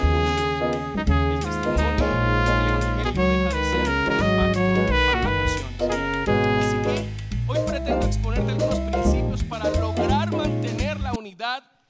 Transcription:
Already playing: trombone C#3, upright piano B3 F4 A#4 D#5, trumpet G#4
0.03 upright bass D#2
0.25 snare
0.37 hi-hat pedal, ride
0.60 upright piano B3 F4 A#4 D#5
0.73 ride
0.94 upright bass C#2, trombone F#2, trumpet D#4
1.07 upright bass D#2, trombone C#3, trumpet G#4, ride
1.41 trombone G#2, trumpet F4, hi-hat pedal, ride
1.63 upright piano B3 F4 A#4 D#5, ride
1.76 upright bass D2, trombone G#2, trumpet D#4, hi-hat pedal
1.98 trombone G#2, upright piano A#3 D#4 G#4 C#5, trumpet F4, kick, crash
2.11 upright bass A#1
2.46 upright piano A#3 D#4 G#4 C#5, hi-hat pedal, ride
2.69 ride
2.81 hi-hat pedal, ride
3.03 trombone B2, trumpet G#4, ride
3.14 upright bass C#2, trombone F#3, trumpet C#5, ride
3.50 trombone D#3, trumpet B4, hi-hat pedal, ride
3.72 upright piano F#3 B3 F4 A#4, ride
3.85 trombone C#3, trumpet A#4, hi-hat pedal, ride
4.06 trombone C#3, upright piano G#3 C#4 F#4 C#5, muted upright bass stroke, ride
4.10 trumpet A#4
4.19 upright bass G#1, trombone F#3, trumpet D#5, snare, ride
4.41 kick
4.53 trombone F#3, trumpet C#5, hi-hat pedal, ride
4.75 upright piano G#3 C#4 F#4 B4, ride
4.87 upright bass B1, trombone D#3, ride
4.91 trumpet B4
5.13 trombone A#2, trumpet F#4
5.22 upright bass F#1, trombone D#3, ride
5.26 trumpet B4
5.45 kick
5.57 hi-hat pedal, ride
5.79 upright piano B3 F4 A#4 D#5, ride
5.87 trombone B2, trumpet G#4
5.91 trombone C#3, trumpet A#4, hi-hat pedal, ride
6.13 ride
6.26 upright bass G#1, trombone B2, upright piano G#3 C#4 F#4 B4, trumpet G#4, ride
6.61 ride
6.83 upright piano G#3 C#4 F#4 B4, ride
6.96 hi-hat pedal, ride
7.18 ride
7.31 upright bass A#1, ride
7.54 upright piano D#4 A#4 C5 D#5, snare
7.67 upright bass C2, upright piano E4 E5, hi-hat pedal, ride
7.88 upright piano F3 A#3 D#4 F4 G4 A#4 C5 F5
8.01 upright bass G#1, hi-hat pedal, ride
8.23 ride
8.36 upright bass A#1, upright piano G#3 C#4 G4 A#4, ride
8.58 upright piano D#4 A#4 C5 D#5, snare
8.70 upright bass C2, upright piano E4 E5, hi-hat pedal, ride
8.93 upright piano F4 A#4 C5 F5, ride
9.05 upright bass C#2, upright piano F3 A#3 D#4 G4
9.17 upright bass A#1
9.28 upright bass G#1
9.40 upright bass D#2, ride
9.52 snare
9.63 upright piano D#4 A#4 C5 D#5, snare
9.74 upright bass F2, upright piano E5, hi-hat pedal, ride
9.78 upright piano E4
9.95 upright piano F3 A#3 D#4 G4 E5, ride
9.99 upright piano F4 A#4 C5 F5
10.09 upright bass G#2, hi-hat pedal
10.32 upright piano D#3 G#3 C#4 F4, ride
10.44 upright bass A#2, ride
10.66 snare
10.79 upright bass G2, hi-hat pedal, ride
11.01 kick

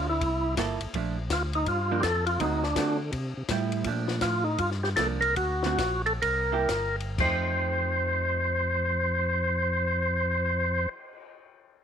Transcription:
Already playing: tonewheel organ D2, hollow-body jazz guitar A3 D4
0.10 tonewheel organ E4
0.20 tonewheel organ C2, kick, ride
0.57 tonewheel organ G1, hollow-body jazz guitar A#3 E4 A4, kick, snare, hi-hat pedal, ride
0.80 tonewheel organ G1, ride
0.93 tonewheel organ A#1, hollow-body jazz guitar F3 A3 D4, kick, ride
1.29 tonewheel organ D2 F4, kick, snare, hi-hat pedal, ride
1.53 tonewheel organ D#4, ride
1.66 tonewheel organ G2 F4, kick, ride
1.91 hollow-body jazz guitar F3 A#3 D4
2.00 tonewheel organ F2 G4 A4, kick, snare, hi-hat pedal, ride
2.27 tonewheel organ F4, ride
2.40 tonewheel organ D2 D#4, hollow-body jazz guitar D3 A3 C4 F#4, kick, ride
2.63 tonewheel organ D4, snare
2.75 tonewheel organ D3, hollow-body jazz guitar D3 A3 C4 F#4, kick, snare, hi-hat pedal, ride
3.12 tonewheel organ C3, kick, ride
3.37 tonewheel organ C3
3.48 tonewheel organ A2, hollow-body jazz guitar G3 E4, kick, snare, hi-hat pedal, ride
3.72 ride
3.84 tonewheel organ A#2, hollow-body jazz guitar F3 A3 D4, kick, ride
4.08 snare
4.21 tonewheel organ A2 F4, kick, snare, hi-hat pedal, ride
4.44 tonewheel organ D#4
4.58 tonewheel organ G2 F4, kick, ride
4.71 snare
4.83 tonewheel organ G4, snare
4.96 tonewheel organ C2 A4, hollow-body jazz guitar F3 A#3, kick, snare, hi-hat pedal, ride
5.00 hollow-body jazz guitar D4
5.21 tonewheel organ A#4, ride
5.36 tonewheel organ D2 F#4, kick, ride
5.63 hollow-body jazz guitar D3 A3 C4 F#4, snare
5.78 tonewheel organ A#1, kick, snare, hi-hat pedal, ride
6.06 tonewheel organ A4, ride
6.22 tonewheel organ C2 A#4, kick, ride
6.52 hollow-body jazz guitar A#3 E4 G4
6.69 tonewheel organ G1, kick, snare, hi-hat pedal, ride
7.00 ride
7.18 tonewheel organ F2 C5, hollow-body jazz guitar F3 A3 D#4 G4, kick, crash
7.52 cymbal swell

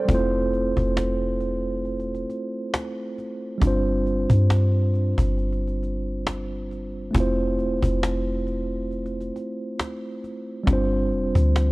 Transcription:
Already playing: tine electric piano A4 C5 D5
0.05 808-style bass F1, tine electric piano G3 C4, cajon bass
0.10 tine electric piano A3 E4 F4
0.15 tine electric piano C5
0.53 cajon slap
0.77 808-style bass F1, cajon bass
0.97 cajon slap
1.41 cajon slap
1.85 cajon slap
2.00 cajon slap
2.14 cajon slap
2.29 cajon slap
2.74 cajon slap
3.18 cajon slap
3.58 808-style bass G1, tine electric piano G3 C4, cajon bass
3.63 tine electric piano D4 F4
3.67 tine electric piano C5
4.06 cajon slap
4.30 808-style bass G2, cajon bass
4.50 cajon slap
4.94 cajon slap
5.18 808-style bass G1, cajon bass
5.38 cajon slap
5.52 cajon slap
5.67 cajon slap
5.83 cajon slap
6.27 cajon slap
6.71 cajon slap
7.11 808-style bass F1, tine electric piano A3 C4, cajon bass
7.16 tine electric piano E4 F4
7.20 tine electric piano C5
7.59 808-style bass E1, cajon slap
7.83 808-style bass F1, cajon bass
8.03 cajon slap
8.47 cajon slap
8.91 cajon slap
9.06 cajon slap
9.20 cajon slap
9.36 cajon slap
9.79 cajon slap
10.24 cajon slap
10.64 808-style bass G1, tine electric piano G3 C4, cajon bass
10.68 tine electric piano D4 F4
10.73 tine electric piano C5
11.12 808-style bass F1, cajon slap
11.36 808-style bass D2, cajon bass
11.56 cajon slap

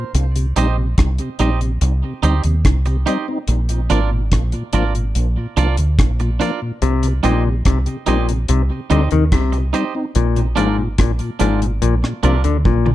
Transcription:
Already playing: clean electric guitar C5
0.15 fingered electric bass C2, closed hi-hat
0.36 tonewheel organ C3, closed hi-hat
0.56 fingered electric bass A#1, tonewheel organ G3 C4 D#4, clean electric guitar D#4 G4 C5 D#5, closed hi-hat
0.78 tonewheel organ C3
0.98 fingered electric bass C2, kick, cross-stick, closed hi-hat
1.18 tonewheel organ C3, closed hi-hat
1.39 fingered electric bass A#1, tonewheel organ G3 C4 D#4, clean electric guitar D#4 G4 C5 D#5, closed hi-hat
1.61 tonewheel organ C3, closed hi-hat
1.81 fingered electric bass C2, closed hi-hat
2.03 tonewheel organ C3
2.23 fingered electric bass D2, tonewheel organ G3 C4 D#4, clean electric guitar D#4 G4 C5 D#5, closed hi-hat
2.44 fingered electric bass D#2, tonewheel organ C3, muted clean electric guitar stroke, closed hi-hat
2.65 fingered electric bass C2, kick, cross-stick, closed hi-hat
2.85 tonewheel organ C3, muted clean electric guitar stroke, closed hi-hat
3.06 tonewheel organ G3 C4 D#4, clean electric guitar D#4 G4 C5 D#5, closed hi-hat
3.28 tonewheel organ C4 D#4
3.48 fingered electric bass A#1, closed hi-hat
3.69 tonewheel organ A#2, closed hi-hat
3.90 fingered electric bass G#1, tonewheel organ F3 A#3 D4, clean electric guitar D4 F4 A#4 D5, closed hi-hat
4.11 tonewheel organ A#2
4.32 fingered electric bass A#1, kick, cross-stick, closed hi-hat
4.52 tonewheel organ A#2, closed hi-hat
4.73 fingered electric bass G#1, tonewheel organ F3 A#3 D4, clean electric guitar D4 F4 A#4 D5, closed hi-hat
4.95 tonewheel organ A#2, closed hi-hat
5.15 fingered electric bass A#1, closed hi-hat
5.37 tonewheel organ A#2
5.57 fingered electric bass C2, tonewheel organ F3 A#3 D4, clean electric guitar D4 F4 A#4 D5, closed hi-hat
5.77 fingered electric bass D2, muted clean electric guitar stroke, closed hi-hat
5.99 fingered electric bass A#1, kick, cross-stick, closed hi-hat
6.20 tonewheel organ A#2, muted clean electric guitar stroke, closed hi-hat
6.40 tonewheel organ F3 A#3 D4, clean electric guitar D4 F4 A#4 D5, closed hi-hat
6.62 tonewheel organ A#2
6.82 fingered electric bass C2, clav C3, closed hi-hat
7.03 tonewheel organ C3, closed hi-hat
7.23 fingered electric bass A#1, clav A#2, tonewheel organ G3 C4 D#4, clean electric guitar D#4 G4 C5 D#5, closed hi-hat
7.45 tonewheel organ C3
7.65 fingered electric bass C2, clav C3, kick, cross-stick, closed hi-hat
7.86 tonewheel organ C3, closed hi-hat
8.06 fingered electric bass A#1, clav A#2, tonewheel organ G3 C4 D#4, clean electric guitar D#4 G4 C5 D#5, closed hi-hat
8.29 tonewheel organ C3, closed hi-hat
8.48 fingered electric bass C2, clav C3, closed hi-hat
8.70 tonewheel organ C3
8.90 fingered electric bass D2, clav D3, tonewheel organ G3 C4 D#4, clean electric guitar D#4 G4 C5 D#5, closed hi-hat
9.11 fingered electric bass D#2, tonewheel organ C3, clav D#3, closed hi-hat
9.32 fingered electric bass C2, clav C3, kick, cross-stick, closed hi-hat
9.52 tonewheel organ C3, muted clean electric guitar stroke, closed hi-hat
9.73 tonewheel organ G3 C4 D#4, clean electric guitar D#4 G4 C5 D#5, closed hi-hat
9.95 tonewheel organ C4 D#4
10.15 fingered electric bass A#1, clav A#2, closed hi-hat
10.36 tonewheel organ A#2, closed hi-hat
10.56 fingered electric bass G#1, clav G#2, tonewheel organ F3 A#3 D4, clean electric guitar D4 F4 A#4 D5, closed hi-hat
10.78 tonewheel organ A#2
10.98 fingered electric bass A#1, clav A#2, kick, cross-stick, closed hi-hat
11.19 tonewheel organ A#2, closed hi-hat
11.39 fingered electric bass G#1, clav G#2, tonewheel organ F3 A#3 D4, clean electric guitar D4 F4 A#4 D5, closed hi-hat
11.62 tonewheel organ A#2, closed hi-hat
11.82 fingered electric bass A#1, clav A#2, closed hi-hat
12.03 tonewheel organ A#2, cross-stick
12.23 fingered electric bass C2, clav C3, tonewheel organ F3 A#3 D4, clean electric guitar D4 F4 A#4 D5, closed hi-hat
12.44 fingered electric bass D2, clav D3, muted clean electric guitar stroke, closed hi-hat
12.65 fingered electric bass A#1, clav A#2, kick, high tom
12.86 tonewheel organ A#2, muted clean electric guitar stroke, mid tom

